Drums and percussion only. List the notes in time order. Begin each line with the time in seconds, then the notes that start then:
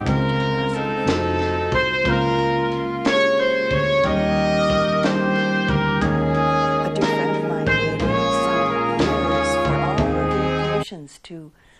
0.06 kick, ride
0.40 ride
0.73 ride
1.07 snare, ride
1.39 snare, ride
1.72 kick, ride
2.05 kick, ride
2.38 ride
2.71 ride
3.05 snare, ride
3.37 ride
3.71 kick, ride
4.04 kick, ride
4.37 ride
4.70 kick, ride
5.03 snare, ride
5.35 snare, ride
5.68 kick, ride
6.02 kick, ride
6.34 ride
6.67 ride
7.01 snare, ride
7.34 ride
7.67 kick, ride
8.00 kick, ride
8.33 ride
8.66 ride
8.99 snare, ride
9.31 snare, ride
9.65 kick, ride
9.98 kick, ride
10.31 ride
10.64 ride